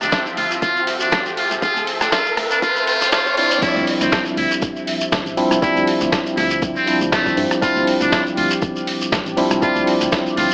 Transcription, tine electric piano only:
0, 0, Header, 1, 2, 480
1, 0, Start_track
1, 0, Key_signature, -1, "minor"
1, 0, Tempo, 500000
1, 1558, Time_signature, 4, 2, 24, 8
1, 10113, End_track
2, 0, Start_track
2, 0, Title_t, "Tine electric piano"
2, 0, Program_c, 0, 4
2, 0, Note_on_c, 0, 53, 86
2, 0, Note_on_c, 0, 55, 80
2, 0, Note_on_c, 0, 60, 78
2, 0, Note_on_c, 0, 62, 78
2, 0, Note_on_c, 0, 64, 93
2, 3190, Note_off_c, 0, 53, 0
2, 3192, Note_off_c, 0, 55, 0
2, 3194, Note_off_c, 0, 60, 0
2, 3196, Note_off_c, 0, 62, 0
2, 3199, Note_off_c, 0, 64, 0
2, 3234, Note_on_c, 0, 53, 83
2, 3236, Note_on_c, 0, 55, 75
2, 3238, Note_on_c, 0, 60, 75
2, 3240, Note_on_c, 0, 62, 75
2, 3242, Note_on_c, 0, 64, 89
2, 3433, Note_off_c, 0, 53, 0
2, 3434, Note_off_c, 0, 55, 0
2, 3435, Note_off_c, 0, 60, 0
2, 3436, Note_off_c, 0, 62, 0
2, 3437, Note_off_c, 0, 64, 0
2, 3470, Note_on_c, 0, 53, 88
2, 3474, Note_on_c, 0, 55, 76
2, 3478, Note_on_c, 0, 60, 78
2, 3482, Note_on_c, 0, 62, 78
2, 3487, Note_on_c, 0, 64, 96
2, 5128, Note_off_c, 0, 53, 0
2, 5130, Note_off_c, 0, 55, 0
2, 5132, Note_off_c, 0, 60, 0
2, 5134, Note_off_c, 0, 62, 0
2, 5137, Note_off_c, 0, 64, 0
2, 5153, Note_on_c, 0, 53, 97
2, 5155, Note_on_c, 0, 55, 88
2, 5158, Note_on_c, 0, 60, 91
2, 5160, Note_on_c, 0, 62, 91
2, 5162, Note_on_c, 0, 64, 106
2, 5370, Note_off_c, 0, 53, 0
2, 5371, Note_off_c, 0, 55, 0
2, 5372, Note_off_c, 0, 60, 0
2, 5373, Note_off_c, 0, 62, 0
2, 5374, Note_off_c, 0, 64, 0
2, 5389, Note_on_c, 0, 53, 94
2, 5394, Note_on_c, 0, 55, 86
2, 5398, Note_on_c, 0, 60, 88
2, 5403, Note_on_c, 0, 62, 88
2, 5407, Note_on_c, 0, 64, 110
2, 6568, Note_off_c, 0, 53, 0
2, 6570, Note_off_c, 0, 55, 0
2, 6572, Note_off_c, 0, 60, 0
2, 6575, Note_off_c, 0, 62, 0
2, 6577, Note_off_c, 0, 64, 0
2, 6589, Note_on_c, 0, 53, 81
2, 6594, Note_on_c, 0, 55, 74
2, 6598, Note_on_c, 0, 60, 78
2, 6602, Note_on_c, 0, 62, 76
2, 6607, Note_on_c, 0, 64, 92
2, 7288, Note_off_c, 0, 53, 0
2, 7290, Note_off_c, 0, 55, 0
2, 7292, Note_off_c, 0, 60, 0
2, 7294, Note_off_c, 0, 62, 0
2, 7297, Note_off_c, 0, 64, 0
2, 7309, Note_on_c, 0, 53, 86
2, 7314, Note_on_c, 0, 55, 81
2, 7318, Note_on_c, 0, 60, 81
2, 7322, Note_on_c, 0, 62, 81
2, 7327, Note_on_c, 0, 64, 97
2, 8968, Note_off_c, 0, 53, 0
2, 8970, Note_off_c, 0, 55, 0
2, 8972, Note_off_c, 0, 60, 0
2, 8974, Note_off_c, 0, 62, 0
2, 8977, Note_off_c, 0, 64, 0
2, 8994, Note_on_c, 0, 53, 95
2, 8997, Note_on_c, 0, 55, 91
2, 8999, Note_on_c, 0, 60, 87
2, 9001, Note_on_c, 0, 62, 89
2, 9003, Note_on_c, 0, 64, 107
2, 9210, Note_off_c, 0, 53, 0
2, 9212, Note_off_c, 0, 55, 0
2, 9213, Note_off_c, 0, 60, 0
2, 9214, Note_off_c, 0, 62, 0
2, 9215, Note_off_c, 0, 64, 0
2, 9230, Note_on_c, 0, 53, 92
2, 9234, Note_on_c, 0, 55, 88
2, 9238, Note_on_c, 0, 60, 89
2, 9243, Note_on_c, 0, 62, 90
2, 9247, Note_on_c, 0, 64, 102
2, 10113, Note_off_c, 0, 53, 0
2, 10113, Note_off_c, 0, 55, 0
2, 10113, Note_off_c, 0, 60, 0
2, 10113, Note_off_c, 0, 62, 0
2, 10113, Note_off_c, 0, 64, 0
2, 10113, End_track
0, 0, End_of_file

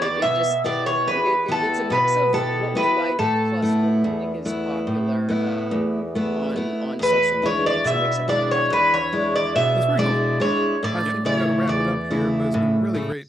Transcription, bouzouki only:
0, 0, Header, 1, 2, 480
1, 0, Start_track
1, 0, Tempo, 848656
1, 1808, Time_signature, 9, 3, 24, 8
1, 7424, End_track
2, 0, Start_track
2, 0, Title_t, "Bouzouki"
2, 0, Program_c, 0, 25
2, 9, Note_on_c, 0, 74, 88
2, 120, Note_off_c, 0, 74, 0
2, 125, Note_on_c, 0, 76, 85
2, 349, Note_off_c, 0, 76, 0
2, 372, Note_on_c, 0, 74, 78
2, 486, Note_off_c, 0, 74, 0
2, 488, Note_on_c, 0, 73, 82
2, 609, Note_on_c, 0, 71, 83
2, 612, Note_off_c, 0, 73, 0
2, 832, Note_off_c, 0, 71, 0
2, 858, Note_on_c, 0, 69, 87
2, 1076, Note_off_c, 0, 69, 0
2, 1085, Note_on_c, 0, 71, 76
2, 1310, Note_off_c, 0, 71, 0
2, 1323, Note_on_c, 0, 69, 79
2, 1563, Note_off_c, 0, 69, 0
2, 1565, Note_on_c, 0, 71, 73
2, 1790, Note_off_c, 0, 71, 0
2, 1804, Note_on_c, 0, 69, 72
2, 2324, Note_off_c, 0, 69, 0
2, 3975, Note_on_c, 0, 71, 92
2, 4218, Note_on_c, 0, 73, 85
2, 4219, Note_off_c, 0, 71, 0
2, 4333, Note_off_c, 0, 73, 0
2, 4335, Note_on_c, 0, 74, 92
2, 4444, Note_off_c, 0, 74, 0
2, 4453, Note_on_c, 0, 76, 82
2, 4675, Note_off_c, 0, 76, 0
2, 4690, Note_on_c, 0, 74, 87
2, 4812, Note_off_c, 0, 74, 0
2, 4815, Note_on_c, 0, 73, 85
2, 4924, Note_off_c, 0, 73, 0
2, 4936, Note_on_c, 0, 71, 88
2, 5044, Note_off_c, 0, 71, 0
2, 5055, Note_on_c, 0, 73, 84
2, 5289, Note_off_c, 0, 73, 0
2, 5291, Note_on_c, 0, 74, 87
2, 5403, Note_off_c, 0, 74, 0
2, 5406, Note_on_c, 0, 76, 93
2, 5648, Note_off_c, 0, 76, 0
2, 5650, Note_on_c, 0, 74, 88
2, 5873, Note_off_c, 0, 74, 0
2, 5890, Note_on_c, 0, 73, 77
2, 6113, Note_off_c, 0, 73, 0
2, 6132, Note_on_c, 0, 74, 85
2, 6365, Note_off_c, 0, 74, 0
2, 6368, Note_on_c, 0, 74, 75
2, 6430, Note_off_c, 0, 74, 0
2, 6430, Note_on_c, 0, 73, 75
2, 6611, Note_off_c, 0, 73, 0
2, 6613, Note_on_c, 0, 74, 73
2, 7424, Note_off_c, 0, 74, 0
2, 7424, End_track
0, 0, End_of_file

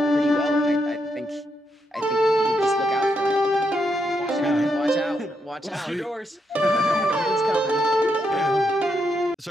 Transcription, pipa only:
0, 0, Header, 1, 2, 480
1, 0, Start_track
1, 0, Tempo, 579151
1, 1668, Time_signature, 4, 2, 24, 8
1, 3098, Tempo, 566038
1, 7852, End_track
2, 0, Start_track
2, 0, Title_t, "Pipa"
2, 0, Program_c, 0, 105
2, 0, Note_on_c, 0, 62, 73
2, 1151, Note_off_c, 0, 62, 0
2, 1677, Note_on_c, 0, 69, 76
2, 2007, Note_off_c, 0, 69, 0
2, 2032, Note_on_c, 0, 69, 65
2, 2142, Note_off_c, 0, 69, 0
2, 2176, Note_on_c, 0, 67, 76
2, 2496, Note_off_c, 0, 67, 0
2, 2505, Note_on_c, 0, 69, 76
2, 2616, Note_off_c, 0, 69, 0
2, 2620, Note_on_c, 0, 67, 72
2, 2680, Note_off_c, 0, 67, 0
2, 2696, Note_on_c, 0, 67, 53
2, 2728, Note_off_c, 0, 67, 0
2, 2738, Note_on_c, 0, 67, 61
2, 2774, Note_off_c, 0, 67, 0
2, 2784, Note_on_c, 0, 67, 56
2, 2847, Note_off_c, 0, 67, 0
2, 2857, Note_on_c, 0, 67, 58
2, 2922, Note_off_c, 0, 67, 0
2, 2934, Note_on_c, 0, 67, 53
2, 2992, Note_off_c, 0, 67, 0
2, 3001, Note_on_c, 0, 67, 58
2, 3057, Note_off_c, 0, 67, 0
2, 3081, Note_on_c, 0, 65, 68
2, 3537, Note_off_c, 0, 65, 0
2, 3564, Note_on_c, 0, 62, 80
2, 4018, Note_off_c, 0, 62, 0
2, 4067, Note_on_c, 0, 72, 80
2, 4287, Note_off_c, 0, 72, 0
2, 5485, Note_on_c, 0, 74, 97
2, 5929, Note_off_c, 0, 74, 0
2, 5970, Note_on_c, 0, 69, 79
2, 6302, Note_off_c, 0, 69, 0
2, 6325, Note_on_c, 0, 72, 78
2, 6437, Note_off_c, 0, 72, 0
2, 6452, Note_on_c, 0, 69, 82
2, 6508, Note_off_c, 0, 69, 0
2, 6527, Note_on_c, 0, 69, 56
2, 6570, Note_off_c, 0, 69, 0
2, 6580, Note_on_c, 0, 69, 65
2, 6635, Note_off_c, 0, 69, 0
2, 6647, Note_on_c, 0, 69, 61
2, 6700, Note_off_c, 0, 69, 0
2, 6727, Note_on_c, 0, 69, 68
2, 6772, Note_off_c, 0, 69, 0
2, 6783, Note_on_c, 0, 69, 60
2, 6825, Note_off_c, 0, 69, 0
2, 6835, Note_on_c, 0, 69, 67
2, 6889, Note_off_c, 0, 69, 0
2, 6919, Note_on_c, 0, 67, 65
2, 7260, Note_off_c, 0, 67, 0
2, 7300, Note_on_c, 0, 67, 60
2, 7399, Note_off_c, 0, 67, 0
2, 7402, Note_on_c, 0, 65, 70
2, 7852, Note_off_c, 0, 65, 0
2, 7852, End_track
0, 0, End_of_file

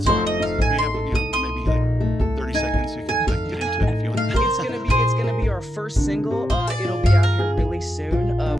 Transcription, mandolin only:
0, 0, Header, 1, 2, 480
1, 0, Start_track
1, 0, Tempo, 537153
1, 41, Time_signature, 4, 2, 24, 8
1, 7665, End_track
2, 0, Start_track
2, 0, Title_t, "Mandolin"
2, 0, Program_c, 0, 25
2, 57, Note_on_c, 0, 72, 95
2, 204, Note_off_c, 0, 72, 0
2, 237, Note_on_c, 0, 75, 85
2, 375, Note_off_c, 0, 75, 0
2, 379, Note_on_c, 0, 77, 80
2, 526, Note_off_c, 0, 77, 0
2, 550, Note_on_c, 0, 80, 73
2, 691, Note_off_c, 0, 80, 0
2, 701, Note_on_c, 0, 84, 74
2, 1002, Note_off_c, 0, 84, 0
2, 1030, Note_on_c, 0, 87, 80
2, 1171, Note_off_c, 0, 87, 0
2, 1188, Note_on_c, 0, 84, 68
2, 1192, Note_on_c, 0, 87, 85
2, 1622, Note_off_c, 0, 84, 0
2, 1643, Note_off_c, 0, 87, 0
2, 2276, Note_on_c, 0, 80, 73
2, 2735, Note_off_c, 0, 80, 0
2, 2758, Note_on_c, 0, 80, 77
2, 2925, Note_off_c, 0, 80, 0
2, 2929, Note_on_c, 0, 77, 78
2, 3217, Note_off_c, 0, 77, 0
2, 3227, Note_on_c, 0, 80, 77
2, 3691, Note_off_c, 0, 80, 0
2, 3728, Note_on_c, 0, 77, 77
2, 3890, Note_off_c, 0, 77, 0
2, 3898, Note_on_c, 0, 72, 81
2, 4356, Note_off_c, 0, 72, 0
2, 4380, Note_on_c, 0, 68, 73
2, 4385, Note_on_c, 0, 72, 76
2, 4819, Note_off_c, 0, 68, 0
2, 4838, Note_off_c, 0, 72, 0
2, 5807, Note_on_c, 0, 72, 84
2, 5960, Note_off_c, 0, 72, 0
2, 5988, Note_on_c, 0, 74, 83
2, 6286, Note_off_c, 0, 74, 0
2, 6308, Note_on_c, 0, 77, 82
2, 6451, Note_off_c, 0, 77, 0
2, 6462, Note_on_c, 0, 70, 85
2, 6705, Note_off_c, 0, 70, 0
2, 7665, End_track
0, 0, End_of_file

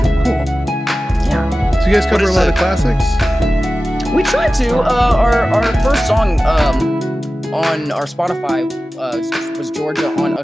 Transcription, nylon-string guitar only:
0, 0, Header, 1, 2, 480
1, 0, Start_track
1, 0, Tempo, 422535
1, 45, Time_signature, 4, 2, 24, 8
1, 11772, End_track
2, 0, Start_track
2, 0, Title_t, "Nylon-string guitar"
2, 0, Program_c, 0, 24
2, 57, Note_on_c, 0, 76, 108
2, 240, Note_off_c, 0, 76, 0
2, 283, Note_on_c, 0, 78, 78
2, 472, Note_off_c, 0, 78, 0
2, 770, Note_on_c, 0, 80, 85
2, 1682, Note_off_c, 0, 80, 0
2, 1728, Note_on_c, 0, 78, 86
2, 1915, Note_off_c, 0, 78, 0
2, 1962, Note_on_c, 0, 76, 113
2, 2151, Note_off_c, 0, 76, 0
2, 2199, Note_on_c, 0, 78, 75
2, 2389, Note_off_c, 0, 78, 0
2, 2686, Note_on_c, 0, 76, 85
2, 3363, Note_off_c, 0, 76, 0
2, 3403, Note_on_c, 0, 80, 86
2, 3592, Note_off_c, 0, 80, 0
2, 3652, Note_on_c, 0, 76, 83
2, 3837, Note_off_c, 0, 76, 0
2, 3883, Note_on_c, 0, 76, 126
2, 4072, Note_off_c, 0, 76, 0
2, 4132, Note_on_c, 0, 78, 83
2, 4318, Note_off_c, 0, 78, 0
2, 4610, Note_on_c, 0, 80, 83
2, 5522, Note_off_c, 0, 80, 0
2, 5568, Note_on_c, 0, 78, 80
2, 5755, Note_off_c, 0, 78, 0
2, 5806, Note_on_c, 0, 76, 96
2, 5994, Note_off_c, 0, 76, 0
2, 6049, Note_on_c, 0, 78, 80
2, 6236, Note_off_c, 0, 78, 0
2, 6520, Note_on_c, 0, 76, 81
2, 7199, Note_off_c, 0, 76, 0
2, 7259, Note_on_c, 0, 78, 80
2, 7442, Note_off_c, 0, 78, 0
2, 7486, Note_on_c, 0, 76, 79
2, 7674, Note_off_c, 0, 76, 0
2, 7737, Note_on_c, 0, 64, 110
2, 7921, Note_off_c, 0, 64, 0
2, 7963, Note_on_c, 0, 66, 76
2, 8152, Note_off_c, 0, 66, 0
2, 8452, Note_on_c, 0, 68, 81
2, 9363, Note_off_c, 0, 68, 0
2, 9409, Note_on_c, 0, 66, 84
2, 9596, Note_off_c, 0, 66, 0
2, 9643, Note_on_c, 0, 64, 108
2, 9832, Note_off_c, 0, 64, 0
2, 9880, Note_on_c, 0, 66, 72
2, 10070, Note_off_c, 0, 66, 0
2, 10367, Note_on_c, 0, 64, 84
2, 11043, Note_off_c, 0, 64, 0
2, 11084, Note_on_c, 0, 68, 84
2, 11272, Note_off_c, 0, 68, 0
2, 11331, Note_on_c, 0, 64, 78
2, 11517, Note_off_c, 0, 64, 0
2, 11562, Note_on_c, 0, 64, 123
2, 11752, Note_off_c, 0, 64, 0
2, 11772, End_track
0, 0, End_of_file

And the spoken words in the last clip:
Cool. yeah So you guys cover a lot the- of classics? we tried to uh our our first song um on our spotify uh was- was georgia on a